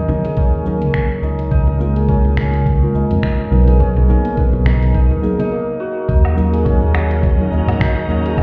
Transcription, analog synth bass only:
0, 0, Header, 1, 2, 480
1, 0, Start_track
1, 0, Key_signature, -6, "minor"
1, 0, Tempo, 571429
1, 1273, Time_signature, 4, 2, 24, 8
1, 7074, End_track
2, 0, Start_track
2, 0, Title_t, "Analog synth bass"
2, 0, Program_c, 0, 38
2, 0, Note_on_c, 0, 39, 97
2, 251, Note_off_c, 0, 39, 0
2, 312, Note_on_c, 0, 39, 83
2, 684, Note_on_c, 0, 37, 95
2, 696, Note_off_c, 0, 39, 0
2, 753, Note_off_c, 0, 37, 0
2, 1026, Note_on_c, 0, 37, 79
2, 1196, Note_off_c, 0, 37, 0
2, 1272, Note_on_c, 0, 37, 101
2, 1811, Note_off_c, 0, 37, 0
2, 1884, Note_on_c, 0, 37, 103
2, 2411, Note_off_c, 0, 37, 0
2, 2474, Note_on_c, 0, 37, 81
2, 2561, Note_off_c, 0, 37, 0
2, 2612, Note_on_c, 0, 41, 92
2, 2677, Note_off_c, 0, 41, 0
2, 2952, Note_on_c, 0, 35, 103
2, 3491, Note_off_c, 0, 35, 0
2, 3807, Note_on_c, 0, 35, 100
2, 4289, Note_on_c, 0, 39, 97
2, 4301, Note_off_c, 0, 35, 0
2, 4356, Note_off_c, 0, 39, 0
2, 5113, Note_on_c, 0, 39, 99
2, 5652, Note_off_c, 0, 39, 0
2, 5726, Note_on_c, 0, 39, 95
2, 6252, Note_off_c, 0, 39, 0
2, 6312, Note_on_c, 0, 39, 79
2, 6400, Note_off_c, 0, 39, 0
2, 6446, Note_on_c, 0, 44, 94
2, 6514, Note_off_c, 0, 44, 0
2, 6789, Note_on_c, 0, 39, 100
2, 7074, Note_off_c, 0, 39, 0
2, 7074, End_track
0, 0, End_of_file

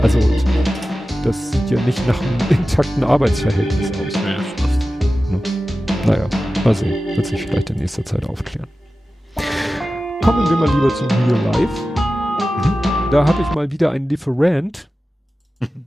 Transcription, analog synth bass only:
0, 0, Header, 1, 2, 480
1, 0, Start_track
1, 0, Tempo, 869565
1, 1803, Time_signature, 4, 2, 24, 8
1, 7476, End_track
2, 0, Start_track
2, 0, Title_t, "Analog synth bass"
2, 0, Program_c, 0, 38
2, 0, Note_on_c, 0, 36, 83
2, 342, Note_off_c, 0, 36, 0
2, 605, Note_on_c, 0, 31, 90
2, 716, Note_off_c, 0, 31, 0
2, 1086, Note_on_c, 0, 31, 80
2, 1783, Note_off_c, 0, 31, 0
2, 1805, Note_on_c, 0, 29, 96
2, 1915, Note_off_c, 0, 29, 0
2, 2529, Note_on_c, 0, 36, 90
2, 2638, Note_off_c, 0, 36, 0
2, 2769, Note_on_c, 0, 36, 84
2, 2878, Note_off_c, 0, 36, 0
2, 3136, Note_on_c, 0, 29, 102
2, 3232, Note_off_c, 0, 29, 0
2, 3251, Note_on_c, 0, 29, 90
2, 3705, Note_off_c, 0, 29, 0
2, 5649, Note_on_c, 0, 34, 92
2, 5757, Note_off_c, 0, 34, 0
2, 6370, Note_on_c, 0, 29, 95
2, 6478, Note_off_c, 0, 29, 0
2, 6606, Note_on_c, 0, 29, 77
2, 6716, Note_off_c, 0, 29, 0
2, 6972, Note_on_c, 0, 34, 100
2, 7070, Note_off_c, 0, 34, 0
2, 7085, Note_on_c, 0, 34, 98
2, 7476, Note_off_c, 0, 34, 0
2, 7476, End_track
0, 0, End_of_file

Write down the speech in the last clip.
Also das sieht ja nicht nach einem intakten Arbeitsverhältnis aus. Nee, das, das, Naja, mal sehen. Wird sich vielleicht in nächster Zeit aufklären. Kommen wir mal lieber zum Real Life. mhm. Da habe ich mal wieder einen Lieferant.